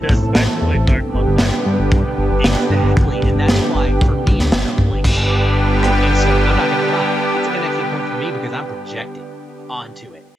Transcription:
Already playing: analog synth pad E3 A3 C4 A4
0.09 analog synth bass A2, kick
0.22 analog synth bass A2
0.35 analog synth bass A1, snare
0.61 analog synth bass E2
0.74 analog synth bass A1
0.87 analog synth bass G1, analog synth pad D3 G3 B3 G4, kick
1.14 analog synth bass G1
1.27 analog synth bass G1
1.38 analog synth bass G1, snare
1.66 analog synth bass G2
1.79 analog synth bass G1
1.92 analog synth bass G2, kick
2.18 analog synth bass G1
2.31 analog synth bass G1
2.44 analog synth bass G1, snare
2.70 analog synth bass G2
2.83 analog synth bass G1
2.97 analog synth bass G1, kick
3.22 analog synth bass G1, kick
3.35 analog synth bass G1
3.48 analog synth bass G1, snare
3.74 analog synth bass G1
3.87 analog synth bass G1
4.01 analog synth bass G2, kick
4.27 analog synth bass G1, kick
4.39 analog synth bass D2, snare
4.52 analog synth bass G1, snare
4.78 analog synth bass G2, kick
4.92 analog synth bass G1
5.04 analog synth bass G1, analog synth pad D3 G3 B3 G4, kick, crash
5.83 cross-stick

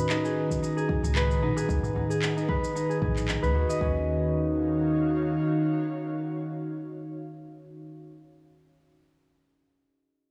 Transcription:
Already playing: analog synth pad D#3 D#4 F#4 C#5 A#5, harp C#4 F#4 B4
0.09 harp D#4, clap, shaker
0.24 harp G#4, shaker
0.43 analog synth pad B4
0.50 kick, darbuka tek, shaker
0.63 harp D#4, shaker
0.77 harp G#4, darbuka ka, shaker
0.81 analog synth pad F#5
0.88 kick, darbuka ka
1.03 upright bass C#2, harp D#4, darbuka tek, darbuka dum, shaker
1.16 harp B4, clap, shaker
1.31 shaker
1.42 upright bass A#1, harp D#4
1.57 harp G#4, darbuka tek, shaker
1.69 upright bass D#2, kick, shaker
1.83 darbuka ka, darbuka dum, shaker
1.95 upright bass D#2, harp D#4, darbuka tek
2.10 harp G#4, shaker
2.22 clap, shaker
2.36 harp D#4, shaker
2.48 harp B4, kick
2.63 darbuka ka, shaker
2.75 harp D#4, shaker
2.89 harp G#4, shaker
3.01 upright bass A#1, harp G#4, kick, darbuka ka, darbuka dum
3.16 clap, shaker
3.28 harp D#4, clap, shaker
3.42 upright bass C#2, harp B4, darbuka ka, darbuka tek, shaker
3.54 upright bass D#2, harp F#4, darbuka tek
3.69 harp D#5, shaker
3.80 upright bass D#2, analog synth pad D#3, harp C#4, kick
3.89 analog synth pad D#4
3.97 analog synth pad F#4
4.04 analog synth pad C#5
4.12 analog synth pad F5

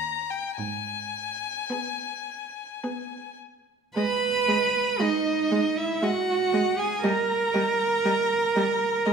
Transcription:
Already playing: cello D#2, viola A#3, violin G4 A#5
0.30 violin G5
0.57 cello G#2, violin G#5
1.70 viola B3, violin G#4
2.84 viola B3, violin G#4
3.96 viola G#3, cello B4, violin D#5 B5
4.48 viola G#3, violin D#5
5.00 viola G#3, cello D#4, violin D#5
5.51 viola G#3, violin D#5
5.76 cello E4, violin E5
6.02 viola G#3, cello F#4, violin D#5 F#5
6.53 viola G#3, violin D#5
6.78 cello G#4, violin G#5
7.03 viola G3, cello A#4, violin D#5 A#5
7.54 viola G3, violin D#5
8.05 viola G3, violin D#5
8.56 viola G3, violin D#5
9.06 viola G#3, violin D#5

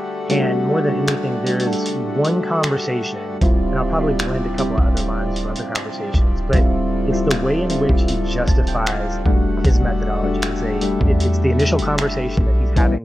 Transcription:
Already playing: harmonium D3 G3 A3 F#4, synth keys G3 A3 D4 G4 A4
0.30 synth keys G3 A3 D4 F#4, closed hi-hat
0.88 synth keys G3 A3 D4 F#4
1.08 finger snap, closed hi-hat
1.46 synth keys G3 A3 D4 F#4, closed hi-hat
1.60 closed hi-hat
1.66 synth keys G3 A3 D4 A4
1.73 closed hi-hat
1.86 closed hi-hat
2.25 closed hi-hat
2.63 finger snap, closed hi-hat
3.41 808-style bass D1, harmonium C3 F3 G3 D4, synth keys G3 C4 E4 F4, kick, closed hi-hat
4.00 synth keys G3 C4 E4 F4
4.19 finger snap, closed hi-hat
4.58 synth keys G3 C4 E4 G4, closed hi-hat
4.78 808-style bass D1, kick
4.97 closed hi-hat
5.36 closed hi-hat
5.56 closed hi-hat
5.75 finger snap, closed hi-hat
6.14 808-style bass D1, kick
6.53 808-style bass D1, synth keys G3 C4 E4 F4, harmonium A3, kick, closed hi-hat
7.12 synth keys G3 C4 E4 F4
7.31 finger snap, closed hi-hat
7.70 synth keys G3 C4 E4 F4, closed hi-hat
7.89 808-style bass D1, synth keys G3 C4 E4 F4, kick
8.08 closed hi-hat
8.48 808-style bass D1, synth keys A5, kick, closed hi-hat
8.67 synth keys G5, closed hi-hat
8.86 synth keys F5, finger snap, closed hi-hat
9.25 808-style bass E1, harmonium D3 G3 A3 F#4, synth keys G3 A3 D4 E4 F#5, kick
9.33 synth keys F#4
9.65 808-style bass E1, kick, closed hi-hat
10.23 synth keys G3 A3 D4 F#4
10.42 finger snap, closed hi-hat
10.81 synth keys G3 A3 D4 G4, harmonium E4, closed hi-hat
11.01 808-style bass E2, kick
11.20 closed hi-hat
11.59 closed hi-hat
11.79 808-style bass F#1, closed hi-hat
11.98 finger snap, closed hi-hat
12.37 808-style bass B1, kick
12.76 808-style bass A1, harmonium C#3 G4, synth keys G3 B3 C#4 E4, kick, closed hi-hat

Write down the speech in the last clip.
And more than anything, there is one conversation, and I'll probably blend a couple of other lines from other conversations, but it's the way in which he justifies his methodology. It's a it, it's the initial conversation that he's having